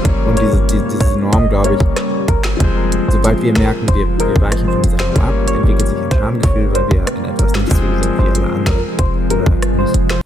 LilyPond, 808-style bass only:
\new Staff \with { instrumentName = "808-style bass" } { \clef bass \time 4/4 \key f \minor \tempo 4 = 94 g,,8. g,,8 r16 bes,,16 r16 g,,8. g,,16 r8 g,,8 | f,,8. g,,8 r16 aes,,16 r16 f,,8. g,,8. f,,8 | g,,8. g,,8 r16 bes,,16 r16 g,,8. g,,16 r8 g,,8 | f,,8. g,,8 r16 aes,,16 r16 f,,8. g,,8. f,,8 | }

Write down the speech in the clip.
und diese, die, diese Norm, glaube ich, sobald wir merken, wir, wir weichen von dieser Norm ab, entwickelt sich ein Schamgefühl, weil wir in etwas nicht so sind wie alle anderen oder nicht